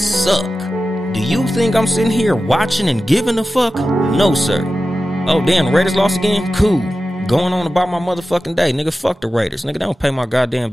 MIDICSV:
0, 0, Header, 1, 3, 480
1, 0, Start_track
1, 0, Key_signature, 3, "minor"
1, 0, Tempo, 1169591
1, 532, Tempo, 1221996
1, 1492, Time_signature, 4, 2, 24, 8
1, 1492, Tempo, 1158301
1, 2932, Tempo, 1094891
1, 4316, End_track
2, 0, Start_track
2, 0, Title_t, "Grand piano"
2, 0, Program_c, 0, 0
2, 0, Control_c, 0, 64, 127
2, 0, Note_on_c, 0, 42, 36
2, 0, Note_on_c, 0, 69, 29
2, 54, Note_on_c, 0, 71, 31
2, 197, Note_off_c, 0, 69, 0
2, 295, Note_on_c, 0, 69, 27
2, 436, Note_off_c, 0, 71, 0
2, 515, Note_off_c, 0, 42, 0
2, 536, Note_on_c, 0, 49, 28
2, 675, Note_off_c, 0, 69, 0
2, 773, Note_on_c, 0, 69, 28
2, 912, Note_off_c, 0, 49, 0
2, 1009, Note_on_c, 0, 71, 28
2, 1154, Note_off_c, 0, 69, 0
2, 1252, Note_on_c, 0, 69, 26
2, 1401, Note_off_c, 0, 71, 0
2, 1493, Note_off_c, 0, 69, 0
2, 1493, Note_on_c, 0, 42, 38
2, 1503, Control_c, 0, 64, 0
2, 1510, Note_on_c, 0, 49, 31
2, 1530, Note_on_c, 0, 57, 32
2, 1549, Note_on_c, 0, 61, 29
2, 1567, Note_on_c, 0, 66, 30
2, 1585, Note_on_c, 0, 68, 33
2, 1598, Control_c, 0, 64, 127
2, 3343, Note_off_c, 0, 42, 0
2, 3361, Note_off_c, 0, 49, 0
2, 3382, Note_off_c, 0, 57, 0
2, 3402, Note_off_c, 0, 61, 0
2, 3421, Note_off_c, 0, 66, 0
2, 3441, Note_off_c, 0, 68, 0
2, 4316, End_track
3, 0, Start_track
3, 0, Title_t, "Cello"
3, 0, Program_c, 1, 42
3, 0, Note_on_c, 1, 56, 58
3, 50, Note_on_c, 1, 54, 44
3, 56, Note_off_c, 1, 56, 0
3, 1251, Note_off_c, 1, 54, 0
3, 1485, Note_on_c, 1, 54, 47
3, 3334, Note_off_c, 1, 54, 0
3, 4316, End_track
0, 0, End_of_file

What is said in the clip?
suck. Do you think I'm sitting here watching and giving a fuck? No, sir. Oh, damn, the Raiders lost again? Cool. Going on about my motherfucking day. Nigga, fuck the Raiders. Nigga, they don't pay my goddamn